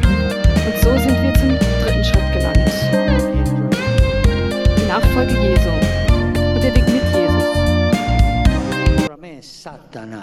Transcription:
0.02 D#2 F#3 A#3 D#4 A#4 C5, kick, closed hi-hat
0.09 G3
0.30 D5, closed hi-hat
0.44 D#2, kick
0.56 D#5, snare, closed hi-hat
0.82 D#2 G3 A#3 D#4 A#4, kick, closed hi-hat
0.96 G3 A#3 D#4 A#4 F5
1.08 F2 D#5, closed hi-hat
1.35 D#2, kick, closed hi-hat
1.50 D5
1.61 A#1, snare, closed hi-hat
1.88 A#1 D#5, closed hi-hat
2.13 C2 G3 C4 D#4 C5 D#5, kick, closed hi-hat
2.40 closed hi-hat
2.55 C2, kick
2.67 muted fingered electric bass stroke, snare, closed hi-hat
2.81 C3
2.92 G3 D4 D#4 C5, closed hi-hat
3.06 C2 G3 D4 D#4 C5
3.19 closed hi-hat
3.33 C2
3.45 C3, closed hi-hat
3.72 C5, snare, closed hi-hat
3.86 A#2
3.98 F1, kick, closed hi-hat
4.13 G1
4.24 F1 G#3 C4 F4 A#4, kick, closed hi-hat
4.31 C5
4.51 D5, closed hi-hat
4.65 F1, kick
4.77 snare, closed hi-hat
5.02 F1 G#3 C4 F4 C5, kick, closed hi-hat
5.17 G#3 C4 F4 C5
5.29 A#1, closed hi-hat
5.56 G#1 D#5, kick, closed hi-hat
5.82 F1, snare, closed hi-hat
6.08 F1 A#3 D4 F4 D5, kick, closed hi-hat
6.35 F1 D5, closed hi-hat
6.61 closed hi-hat
6.75 D2, kick, closed hi-hat
6.87 snare, closed hi-hat
7.02 F2
7.13 A#3 D4 F4 D5, closed hi-hat
7.27 F2 A#3 D4 F4 D5
7.40 closed hi-hat
7.54 F1, closed hi-hat
7.66 F2, closed hi-hat
7.93 F5, snare, closed hi-hat
8.07 A#1
8.19 G#1, kick, closed hi-hat
8.33 A#1
8.45 C2 C3 G3 C4 D4 D#4 G4 C5 D#5, kick, crash
8.52 D#4
8.72 C5, closed hi-hat
8.86 D#2, kick
8.97 G3 C4 D#4 C5, snare, closed hi-hat

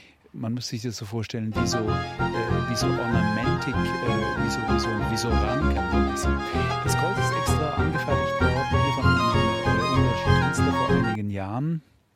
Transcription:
1.52 C4 F4 G#4 C5
1.56 F1 F2 F4 F5
1.72 G4 D#5 G5
1.87 F1 F2 F4 G#4 F5 G#5
2.18 F1 F2 F4 A#4 G5 A#5
2.34 C5 G#5 C6
2.49 F1 F2 F4 G4 D#5 G5
2.81 F1 F2 F4 G#4 F5 G#5
2.97 A#4 G5 A#5
3.11 F1 F2 F4 C5 G#5 C6
3.43 F1 F2 F4 G#4 F5 G#5
3.59 A#4 G5 A#5
3.74 F1 F2 F4 C5 G#5 C6
4.02 C#2 C#4 F4 G#4 C#6
4.06 C#2 F4 C#5 G#5
4.21 C5 G#5 C6
4.36 C#2 F4 A#4 G5 A#5
4.67 C#2 F4 G#4 F5 G#5
4.83 C5 G#5 C6
4.99 C#2 F4 A#4 G5 A#5
5.30 C#2 F4 G#4 F5 G#5
5.46 G4 D#5 G5
5.61 C#2 F4 C#5 F5
5.76 A#4 G5 A#5
5.91 C#2 F4 G#4 F5 G#5
6.07 G4 D#5 G5
6.22 C#2 F4 C#5 F5
6.38 G#4 F5 G#5
6.50 E2 C4 G4 C5 E5 G5
6.54 E1 E2 G4
6.69 G#4 F5 G#5
6.85 E1 E2 G4 A#4 G5 A#5
7.16 E1 E2 G4 C5 G5 C6
7.31 C#5 A#5 C#6
7.47 E1 E2 G4 G#4 F5 G#5
7.78 E1 E2 G4 A#4 G5 A#5
7.94 C5 G#5 C6
8.09 E1 E2 G4 C#5 A#5 C#6
8.40 E1 E2 G4 A#4 G5 A#5
8.56 C5 G#5 C6
8.71 E1 E2 G4 C#5 A#5 C#6
8.98 C4 G#4 C5
9.03 F1 F2 G#4 F5 C6 F6
9.18 D#5 C6 D#6
9.34 F1 F2 G#4 C#5 A#5 C#6
9.65 F1 F2 G#4 C5 G#5 C6
9.81 D#5 C6 D#6
9.96 F1 F2 G#4 C#5 A#5 C#6
10.26 F1 F2 G#4 C5 G#5 C6
10.42 A#4 G5 A#5
10.57 F1 F2 G#4 F5 G#5
10.72 C#5 A#5 C#6
10.87 F1 F2 G#4 C5 G#5 C6
11.03 A#4 G5 A#5

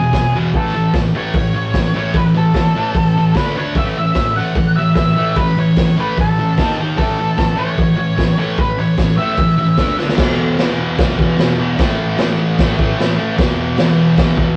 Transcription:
Already playing: E2 B2 G#4
0.13 E2 B2, kick, snare, open hi-hat
0.34 E2 B2 E3
0.54 A2 E3 A3 A4, kick, open hi-hat
0.74 A2 E3
0.94 A2 E3, kick, snare, open hi-hat
1.14 A2 E3 A3 C#5
1.33 A2 E3, kick, open hi-hat
1.54 A2 E3
1.73 A2 E3, kick, snare, open hi-hat
1.94 A2 E3 A3 C#5
2.14 A2 E3 B4, kick, open hi-hat
2.35 A2 E3 A4
2.54 A2 E3, kick, snare, open hi-hat
2.76 A2 E3 A3
2.95 A2 E3, kick, open hi-hat
3.18 A2 E3
3.35 D3 A3 D4 B4, kick, snare, open hi-hat
3.56 D3 A3 D4 C#5
3.75 A2 E3 A3 E5, kick, open hi-hat
3.98 A2 E3 E5
4.14 A2 E3, kick, snare, open hi-hat
4.36 A2 E3 A3 F#5
4.55 A2 E3, kick, open hi-hat
4.76 A2 E3 E5
4.95 A2 E3 E5, kick, snare, open hi-hat
5.17 A2 E3 A3
5.35 A2 E3 B4, kick, open hi-hat
5.57 A2 E3 C#5
5.77 A2 E3, kick, snare, open hi-hat
5.98 A2 E3 A3 B4
6.17 A2 E3 A4, kick, open hi-hat
6.39 A2 E3
6.57 D#3 A#3 D#4, kick, snare, open hi-hat
6.79 D#3 A#3 D#4
6.97 A2 E3 A3 A4, kick, open hi-hat
7.19 A2 E3
7.37 A2 E3, kick, snare, open hi-hat
7.56 A2 E3 A3 C#5
7.78 A2 E3, kick, open hi-hat
7.96 A2 E3
8.17 A2 E3, kick, snare, open hi-hat
8.38 A2 E3 A3 C#5
8.58 A2 E3 B4, kick, open hi-hat
8.77 A2 E3 C#5
8.97 A2 E3, kick, snare, open hi-hat
9.17 A2 E3 A3 E5
9.37 A2 E3, kick, open hi-hat
9.58 A2 E3
9.77 D3 A3 D4, kick, snare, open hi-hat
9.97 D3 A3 D4, snare
10.09 snare
10.17 E2 B2 E3, kick, snare, crash
10.58 E2 B2 E3, snare, crash
10.98 E2 B2 E3, kick, snare, crash
11.17 B2 E3, kick
11.37 E2 B2 E3, snare, crash
11.58 B2 E3
11.78 A2 E3 A3, kick, snare, crash
12.17 A2 E3 A3, snare, crash
12.59 A2 E3 A3, kick, snare, crash
12.78 E3 A3, kick
12.98 A2 E3 A3, snare, crash
13.17 E3 A3
13.36 E2 B2 E3, kick, snare, crash
13.77 E2 B2 E3, snare, crash
14.18 E2 B2 E3, kick, snare, crash
14.37 B2 E3, kick

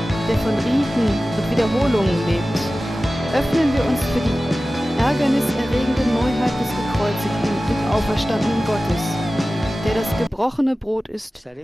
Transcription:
Already playing: G#3 A3 E4 A4 B4 C#5 E5 G#5 C#6
0.09 A1 A2 E3 G#3 C#4 E4 A4 C#5, kick, open hi-hat
0.34 A1 E5, kick, open hi-hat
0.58 F#1 A2 E3 G#3 A3 C#4 E4 A4, snare, open hi-hat
0.83 A1 A2 E3 G#3 A3 C#4 E4 A4, open hi-hat
1.08 A1 A2 E3 G#3 C#4 E4 A4 E5, kick, open hi-hat
1.32 A1, open hi-hat
1.57 A1 A2 E3 G#3 A3 C#4 E4 A4 C#5, snare, open hi-hat
1.81 A2 E3 G#3 A3 C#4 E4 A4, kick, open hi-hat
2.06 A1 A2 E3 G#3 C#4 E4 A4, kick, open hi-hat
2.30 A1, kick, open hi-hat
2.54 F#1 A2 E3 G#3 A3 C#4 E4 A4, snare, open hi-hat
2.78 A1 A2 E3 G#3 A3 C#4 E4 A4, open hi-hat
3.03 E1 E3 B3 D4 G#4 B4 E5 D6, kick, crash
3.27 E1, open hi-hat
3.52 E1 E3 B3 D4 G#4, snare, open hi-hat
3.77 E3 B3 D4 G#4, kick, open hi-hat
4.01 E1 E3 B3 D4 G#4 D5, kick, open hi-hat
4.26 E1 B4, kick, open hi-hat
4.50 D2 E3 B3 D4 G#4, snare, open hi-hat
4.74 E2 E3 B3 D4 G#4 B4, open hi-hat
4.98 D2 D3 A3 B3 D4 F#4 A4 B4 F#5 A5, kick, open hi-hat
5.23 D2, open hi-hat
5.47 D2 D3 A3 B3 D4 F#4 A4, snare, open hi-hat
5.71 D3 A3 B3 D4 F#4 A4, kick, open hi-hat
5.96 D2 D3 A3 B3 D4 F#4 A4 D5, kick, open hi-hat
6.21 D2 F#5, kick, open hi-hat
6.45 B1 D3 A3 B3 D4 F#4 A4, snare, open hi-hat
6.69 B1 D3 A3 B3 D4 F#4 A4 A5, open hi-hat
6.93 A1 A2 E3 G#3 C#4 E4 A4 C#5 E5 G#5 C#6, kick, crash
7.17 A1 G#5, open hi-hat
7.32 snare
7.42 A1 A2 E3 G#3 A3 C#4 E4 A4, snare, open hi-hat
7.67 A2 E3 G#3 A3 C#4 E4 A4, kick, open hi-hat
7.91 A1 A2 E3 G#3 C#4 E4 A4 G#5, kick, open hi-hat
8.17 A1 E5, kick, open hi-hat
8.40 F#1 A2 E3 G#3 A3 C#4 E4 A4 G#5, snare, open hi-hat
8.64 A1 A2 E3 G#3 A3 C#4 E4, open hi-hat
8.68 A4
8.89 A1 A2 E3 G#3 C#4 E4 A4 F#5, kick, open hi-hat
9.13 A1, open hi-hat
9.38 A1 A2 E3 G#3 A3 C#4 E4 A4 E5, snare, open hi-hat
9.62 A2 E3 G#3 A3 C#4 E4 A4, kick, open hi-hat
9.66 E5
9.87 A1 A2 E3 G#3 C#4 E4 A4, kick, open hi-hat
10.11 A1, kick, open hi-hat

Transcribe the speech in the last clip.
der von Riten und Wiederholungen lebt öffnen wir uns für die ärgerniserregende Neuheit des gekreuzigten und auferstandenen Gottes, der das gebrochene Brot ist,